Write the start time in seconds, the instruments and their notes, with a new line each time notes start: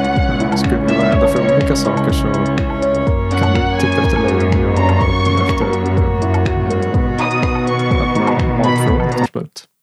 Already playing: cello section C#2, felt piano C#4 E4 C#5, string quartet C#4, violin section F#5
0.04 closed hi-hat
0.12 string quartet C#5
0.16 felt piano C#4, kick, closed hi-hat
0.40 felt piano E4, closed hi-hat
0.52 closed hi-hat, low woodblock
0.64 felt piano C#4, finger snap, kick, closed hi-hat
0.88 felt piano E4, violin section E5, closed hi-hat
1.01 closed hi-hat
1.12 felt piano C#4, violin section C#5, kick, closed hi-hat
1.25 low woodblock
1.37 felt piano C#5, closed hi-hat
1.49 closed hi-hat
1.61 felt piano C#4, finger snap, kick, closed hi-hat
1.85 felt piano E4, closed hi-hat
1.97 closed hi-hat, low woodblock
2.10 felt piano C#4, kick, closed hi-hat
2.34 felt piano E4, closed hi-hat
2.46 closed hi-hat
2.58 felt piano C#4, finger snap, kick, closed hi-hat
2.70 low woodblock
2.82 felt piano C#5, closed hi-hat
2.95 closed hi-hat
3.06 cello section F#2, felt piano A#3, kick, closed hi-hat
3.30 felt piano C#4, violin section F#5, closed hi-hat
3.43 closed hi-hat, low woodblock
3.53 string quartet A#3, felt piano A#3, finger snap, kick, closed hi-hat
3.79 felt piano C#4, violin section G#5, closed hi-hat
3.92 closed hi-hat
4.03 felt piano A#3, kick, closed hi-hat
4.16 low woodblock
4.20 string quartet F#4
4.28 felt piano F#4, closed hi-hat
4.40 closed hi-hat
4.52 felt piano A#3, finger snap, kick, closed hi-hat
4.76 felt piano C#4, violin section A#5, closed hi-hat
4.89 closed hi-hat, low woodblock
5.00 felt piano A#3, violin section C#6, kick, closed hi-hat
5.25 felt piano C#4, closed hi-hat
5.37 closed hi-hat
5.49 felt piano A#3, finger snap, kick, closed hi-hat
5.61 low woodblock
5.73 felt piano F#4, closed hi-hat
5.86 closed hi-hat
5.97 felt piano A#3, kick, closed hi-hat
6.22 felt piano E4, closed hi-hat
6.34 closed hi-hat, low woodblock
6.46 felt piano F#4, finger snap, kick, closed hi-hat
6.70 felt piano A#4, closed hi-hat
6.82 closed hi-hat
6.94 cello section B2, string quartet D#3, felt piano B3, kick, closed hi-hat
7.18 felt piano D#4, violin section D#6, closed hi-hat
7.31 closed hi-hat
7.41 string quartet B3, felt piano B3, finger snap, kick, closed hi-hat
7.55 low woodblock
7.67 felt piano B4, violin section C#6, closed hi-hat
7.79 closed hi-hat
7.91 felt piano B3, kick, closed hi-hat
8.15 felt piano D#4, closed hi-hat
8.27 closed hi-hat, low woodblock
8.39 felt piano B3, finger snap, kick, closed hi-hat
8.63 felt piano D#4, violin section B5, closed hi-hat
8.69 string quartet B4
8.76 closed hi-hat
8.88 felt piano B3, kick, closed hi-hat
9.00 low woodblock
9.11 felt piano B4, violin section A#5, closed hi-hat